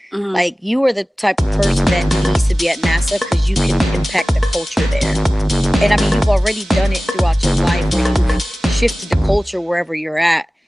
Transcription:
1.38 wobble bass G#1, kick, closed hi-hat, ride, shaker
1.53 shaker
1.62 wobble bass F#1, open hi-hat, ride, shaker
1.77 closed hi-hat, shaker
1.87 wobble bass G#1, kick, snare, closed hi-hat, ride, shaker
2.01 shaker
2.11 wobble bass G#1, cross-stick, snare, open hi-hat, ride, shaker
2.25 cross-stick, closed hi-hat, shaker
2.35 kick, closed hi-hat, ride, shaker
2.49 shaker
2.59 open hi-hat, ride, shaker
2.73 closed hi-hat, shaker
2.83 kick, snare, closed hi-hat, ride, shaker
2.98 shaker
3.08 open hi-hat, ride, shaker
3.22 cross-stick, closed hi-hat, shaker
3.32 kick, closed hi-hat, ride, shaker
3.46 shaker
3.56 wobble bass F#1, open hi-hat, ride, shaker
3.70 closed hi-hat, shaker
3.80 wobble bass G#1, kick, snare, closed hi-hat, ride, shaker
3.94 shaker
4.05 open hi-hat, ride, shaker
4.18 cross-stick, closed hi-hat, shaker
4.29 kick, closed hi-hat, ride, shaker
4.43 cross-stick, open hi-hat, shaker
4.53 open hi-hat, ride, shaker
4.67 closed hi-hat, shaker
4.77 kick, snare, closed hi-hat, ride, shaker
4.91 shaker
5.01 wobble bass G#1, open hi-hat, ride, shaker
5.15 closed hi-hat, shaker
5.25 wobble bass G#1, kick, closed hi-hat, ride, shaker
5.40 shaker
5.50 wobble bass F#1, open hi-hat, ride, shaker
5.64 closed hi-hat, shaker
5.74 wobble bass G#1, kick, snare, closed hi-hat, ride, shaker
5.88 shaker
5.98 wobble bass G#1, cross-stick, snare, open hi-hat, ride, shaker
6.12 cross-stick, closed hi-hat, shaker
6.22 kick, closed hi-hat, ride, shaker
6.36 shaker
6.46 open hi-hat, ride, shaker
6.60 closed hi-hat, shaker
6.71 kick, snare, closed hi-hat, ride, shaker
6.85 shaker
6.95 open hi-hat, ride, shaker
7.09 cross-stick, closed hi-hat, shaker
7.19 kick, closed hi-hat, ride, shaker
7.33 shaker
7.43 wobble bass F#1, open hi-hat, ride, shaker
7.57 closed hi-hat, shaker
7.67 wobble bass G#1, kick, snare, closed hi-hat, ride, shaker
7.81 shaker
7.91 wobble bass B1, open hi-hat, ride, shaker
8.05 cross-stick, closed hi-hat, shaker
8.16 kick, closed hi-hat, ride, shaker
8.30 cross-stick, open hi-hat, shaker
8.40 open hi-hat, ride, shaker
8.54 closed hi-hat, shaker
8.64 kick, snare, closed hi-hat, ride, shaker
8.78 shaker
8.88 open hi-hat, ride, shaker
9.02 closed hi-hat, shaker
9.12 wobble bass G#1, kick, floor tom

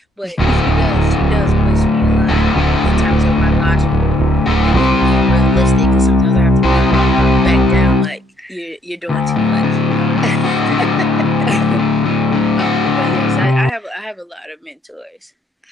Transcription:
0.38 picked electric bass D1, overdriven electric guitar D2 A2 D3 A3 F#4
0.67 picked electric bass D1
0.94 picked electric bass D1
1.20 picked electric bass D1
1.47 picked electric bass D1
2.02 picked electric bass D1
2.28 picked electric bass D1, overdriven electric guitar D2 A2 D3 A3 F#4
2.54 picked electric bass D1, overdriven electric guitar D2 A2 D3 A3 F#4
2.84 picked electric bass D1
3.11 picked electric bass D1
3.38 picked electric bass D1
3.65 picked electric bass D1
3.92 picked electric bass D1
4.20 picked electric bass D1
4.46 picked electric bass D1, overdriven electric guitar D2 A2 D3 A3 F#4
4.73 picked electric bass C2, overdriven electric guitar C3 G3 C4 E4 G4 C5
5.02 picked electric bass C2
5.29 picked electric bass C2
5.56 picked electric bass C2
5.83 picked electric bass C2
6.37 picked electric bass C2
6.63 picked electric bass C2, overdriven electric guitar C3 G3 C4 E4 G4 C5
6.91 picked electric bass C2, overdriven electric guitar C3 G3 C4 E4 G4 C5
7.18 picked electric bass C2
7.46 picked electric bass C2
7.73 picked electric bass C2
9.09 overdriven electric guitar D2
9.36 overdriven electric guitar A2
9.63 overdriven electric guitar D3
9.91 overdriven electric guitar A2
10.17 overdriven electric guitar D3
10.44 overdriven electric guitar F#4
10.71 overdriven electric guitar D3
10.98 overdriven electric guitar A2
11.24 overdriven electric guitar D2
11.52 overdriven electric guitar A2
11.79 overdriven electric guitar D3
12.06 overdriven electric guitar A2
12.32 overdriven electric guitar D3
12.59 overdriven electric guitar F#4
12.86 overdriven electric guitar D3
13.14 overdriven electric guitar A2
13.42 overdriven electric guitar C3

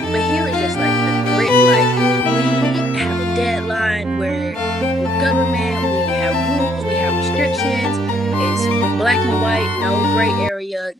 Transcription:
0.02 cello F2, viola D#4, violin A4 A5
0.28 viola D#4
0.52 viola D#4, violin F4 F5
0.75 cello A#2, viola D4, violin G4 G5
1.01 viola D4
1.25 viola D4, violin G4 G5
1.48 cello B2, viola B3, violin B4 B5
1.74 viola B3, violin A4 A5
1.97 viola B3, violin G4 G5
2.23 cello C3, viola A#3, violin E4 E5
2.49 viola A#3
2.62 violin D4 D5
2.74 viola A#3, violin E4 E5
2.99 cello F2, viola A3, violin F4 F5
3.27 viola A3
3.52 viola A3
3.76 cello F2, viola A3
4.03 viola C4
4.28 viola D4
4.54 cello F2, viola A3, violin A4 F5
4.80 viola C4, violin C5 G5
5.05 viola A3, violin A4 A5
5.31 viola C4, violin C5 A#5
5.57 viola A3, violin A4
5.71 violin C6
5.82 viola C4, violin C5 A5
6.07 cello E2, viola E4, violin C5 G5
6.31 viola C4, violin E5 A5
6.58 viola E4, violin C5 A#5
6.83 cello F2, viola A4, violin C5 A5
7.08 viola F4, violin A4
7.33 viola A4, violin C5
7.57 cello G2, viola A#3, violin A#4 G5
7.83 viola D4, violin G4 A5
8.09 viola A#3, violin A#4 A#5
8.32 viola D4, violin G4 C6
8.58 viola A#3, violin A#4
8.71 violin D6
8.82 viola D4, violin G4 A#5
9.05 cello F#2, viola F#4, violin A4 A5
9.31 viola D4, violin F#4 A#5
9.55 viola F#4, violin A4 C6
9.79 cello G2, viola A#3, violin G4 A#5
10.03 viola D4, violin A#4
10.28 viola A#3, violin G4

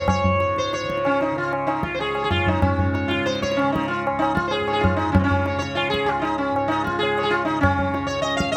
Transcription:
Already playing: tanpura C#2 G#2 C#3
0.08 sitar C#5, tabla na, tabla ge
0.24 tabla ge
0.35 tanpura G#2
0.40 sitar C#5, tabla te
0.56 sitar C5, tabla te
0.73 sitar C#5, tabla te
0.81 tanpura C#3, tabla te
0.90 tabla ke
0.97 tabla te
1.05 sitar C#4, tabla na
1.21 sitar D#4, tabla te
1.31 tanpura C#3
1.37 sitar F4, tabla tin
1.51 sitar C#5, tabla na
1.67 sitar D#4 C#5, tabla na
1.83 tanpura C#2, sitar F4, tabla ke
1.94 sitar C5
1.99 sitar G#4 C#5, tabla tin
2.15 sitar C#5, tabla na
2.24 sitar G#4
2.31 tanpura G#2, sitar F4 C#5, tabla na, tabla ge
2.47 sitar D#4 C#5, tabla ge
2.62 tanpura G#2, sitar C#4, tabla na, tabla ge
2.79 sitar C#5, tabla ge
2.94 sitar C#5, tabla te
3.08 sitar F4, tabla te
3.14 tanpura C#3
3.26 sitar C5, tabla te
3.35 tabla te
3.42 sitar C#5, tabla ke
3.52 tabla te
3.56 sitar C#4, tabla na
3.62 tanpura C#3
3.72 sitar D#4, tabla ke
3.83 tabla te
3.88 sitar F4, tabla tin
4.06 sitar C#5, tabla na
4.11 tanpura C#2
4.19 sitar D#4, tabla na
4.35 sitar F4, tabla ke
4.48 sitar G#4 C5
4.52 tabla tin
4.60 tanpura G#2
4.67 sitar C#5, tabla na
4.73 sitar G#4
4.81 sitar F4, tabla na, tabla ge
4.96 sitar D#4, tabla te
5.09 tanpura C#3, sitar C#4
5.15 tabla na, tabla ge
5.19 sitar C4
5.24 sitar C#4
5.31 tabla ge
5.46 sitar C#5, tabla te
5.57 tanpura C#3, sitar C#5
5.62 tabla te
5.75 sitar F4, tabla na
5.90 sitar G#4, tabla ke
6.04 tanpura C#2, sitar F4
6.09 tabla na
6.19 sitar D#4 F4
6.25 tabla te
6.38 sitar C#4, tabla tin
6.52 tanpura G#2, tabla na
6.57 sitar C#5
6.68 sitar D#4, tabla na
6.84 sitar F4, tabla ke
6.99 tanpura C#3, sitar G#4
7.03 tabla tin
7.18 sitar C#5, tabla na
7.23 sitar G#4
7.30 sitar F4, tabla na
7.45 tanpura C#3, sitar D#4, tabla te
7.61 sitar C#4, tabla na, tabla ge
7.78 sitar C#5, tabla ge
7.94 sitar C#5, tabla te
7.98 tanpura C#2
8.07 sitar C#5, tabla te
8.22 sitar D#5, tabla na
8.37 sitar F5, tabla ke
8.45 tanpura G#2
8.52 sitar D#5

